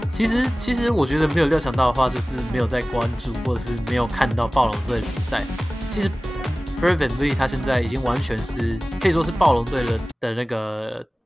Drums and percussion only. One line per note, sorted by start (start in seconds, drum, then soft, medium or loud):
0.02 kick loud
0.02 cross-stick medium
0.02 closed hi-hat medium
0.13 closed hi-hat soft
0.24 open hi-hat loud
0.34 closed hi-hat soft
0.45 kick loud
0.45 cross-stick soft
0.45 clap loud
0.45 closed hi-hat medium
0.56 closed hi-hat soft
0.67 open hi-hat medium
0.77 cross-stick soft
0.77 closed hi-hat soft
0.88 kick loud
0.88 closed hi-hat medium
0.99 closed hi-hat soft
1.09 open hi-hat medium
1.20 cross-stick medium
1.20 closed hi-hat soft
1.31 kick loud
1.31 clap loud
1.31 closed hi-hat medium
1.42 closed hi-hat soft
1.52 open hi-hat medium
1.63 cross-stick soft
1.63 closed hi-hat soft
1.74 kick loud
1.74 closed hi-hat medium
1.84 closed hi-hat soft
1.95 cross-stick soft
1.95 open hi-hat loud
2.06 closed hi-hat soft
2.17 kick loud
2.17 clap loud
2.17 closed hi-hat medium
2.27 closed hi-hat soft
2.38 cross-stick medium
2.38 open hi-hat medium
2.49 closed hi-hat soft
2.59 kick loud
2.59 closed hi-hat medium
2.70 closed hi-hat soft
2.81 cross-stick soft
2.81 open hi-hat loud
2.92 closed hi-hat soft
3.02 kick loud
3.02 clap loud
3.02 closed hi-hat medium
3.13 cross-stick soft
3.13 closed hi-hat soft
3.24 open hi-hat medium
3.34 closed hi-hat soft
3.45 kick loud
3.45 closed hi-hat medium
3.56 cross-stick medium
3.56 closed hi-hat soft
3.67 open hi-hat loud
3.77 closed hi-hat soft
3.88 kick loud
3.88 clap loud
3.88 closed hi-hat medium
3.99 cross-stick soft
3.99 closed hi-hat soft
4.09 open hi-hat medium
4.20 closed hi-hat soft
4.31 kick loud
4.31 cross-stick soft
4.31 closed hi-hat medium
4.42 closed hi-hat soft
4.52 open hi-hat loud
4.63 closed hi-hat soft
4.74 kick loud
4.74 snare medium
4.74 clap loud
4.74 closed hi-hat medium
4.84 snare medium
4.84 closed hi-hat soft
4.95 open hi-hat medium
5.02 snare loud
5.02 closed hi-hat soft
5.17 kick loud
5.17 closed hi-hat medium
5.17 crash loud
5.27 cross-stick soft
5.27 closed hi-hat soft
5.38 open hi-hat loud
5.49 closed hi-hat soft
5.59 kick loud
5.59 clap loud
5.59 closed hi-hat medium
5.70 cross-stick medium
5.70 closed hi-hat soft
5.81 open hi-hat loud
5.92 closed hi-hat soft
6.02 kick loud
6.02 closed hi-hat medium
6.13 cross-stick soft
6.13 closed hi-hat soft
6.24 open hi-hat loud
6.34 closed hi-hat soft
6.45 kick loud
6.45 cross-stick soft
6.45 clap loud
6.45 closed hi-hat medium
6.56 closed hi-hat soft
6.67 open hi-hat loud
6.77 closed hi-hat soft
6.88 kick loud
6.88 cross-stick medium
6.88 closed hi-hat medium
6.99 closed hi-hat soft
7.09 open hi-hat loud
7.20 closed hi-hat soft
7.31 kick loud
7.31 cross-stick soft
7.31 clap loud
7.31 closed hi-hat medium
7.42 closed hi-hat soft
7.52 open hi-hat loud
7.63 cross-stick soft
7.63 closed hi-hat soft
7.74 kick loud
7.74 closed hi-hat medium
7.84 closed hi-hat soft
7.95 open hi-hat loud
8.06 cross-stick medium
8.06 closed hi-hat soft
8.17 kick loud
8.17 clap loud
8.17 closed hi-hat medium
8.27 closed hi-hat soft
8.38 open hi-hat loud
8.49 cross-stick soft
8.49 closed hi-hat soft
8.59 kick loud
8.59 closed hi-hat medium
8.70 closed hi-hat soft
8.81 cross-stick soft
8.81 open hi-hat loud
8.92 closed hi-hat soft
9.02 kick loud
9.02 clap loud
9.02 closed hi-hat medium
9.13 closed hi-hat soft
9.24 cross-stick medium
9.24 open hi-hat loud
9.35 closed hi-hat soft
9.45 kick loud
9.45 closed hi-hat medium
9.56 closed hi-hat soft
9.67 cross-stick soft
9.67 open hi-hat loud
9.77 closed hi-hat soft
9.88 kick loud
9.88 clap loud
9.88 closed hi-hat medium
9.99 cross-stick soft
9.99 closed hi-hat soft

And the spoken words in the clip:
其实，其实我觉得没有料想到的话，就是没有在关注，或者是没有看到暴龙队的比赛。其实 f r e d Van v l e 他现在已经完全是可以说是暴龙队的的那个